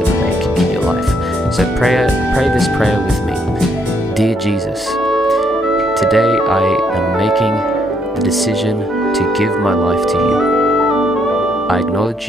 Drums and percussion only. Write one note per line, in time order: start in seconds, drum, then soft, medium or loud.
0.05 kick medium
0.05 floor tom medium
0.05 shaker medium
0.31 shaker medium
0.45 floor tom medium
0.56 snare medium
0.56 shaker medium
0.82 floor tom medium
0.82 shaker medium
1.07 kick loud
1.07 floor tom medium
1.07 mid tom medium
1.07 shaker medium
1.33 shaker medium
1.45 floor tom medium
1.45 mid tom medium
1.57 kick medium
1.57 snare medium
1.57 shaker medium
1.83 mid tom medium
1.83 shaker medium
2.09 kick medium
2.09 floor tom medium
2.09 shaker medium
2.34 shaker medium
2.47 floor tom medium
2.59 snare medium
2.59 shaker medium
2.84 floor tom medium
2.84 mid tom medium
2.84 shaker medium
3.09 kick medium
3.09 floor tom medium
3.09 mid tom medium
3.09 shaker medium
3.35 shaker medium
3.48 floor tom medium
3.48 mid tom medium
3.60 snare medium
3.60 shaker medium
3.86 mid tom medium
3.86 shaker medium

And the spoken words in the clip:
ever make in your life. So pray, pray this prayer with me. Dear Jesus, today I am making the decision to give my life to you. I acknowledge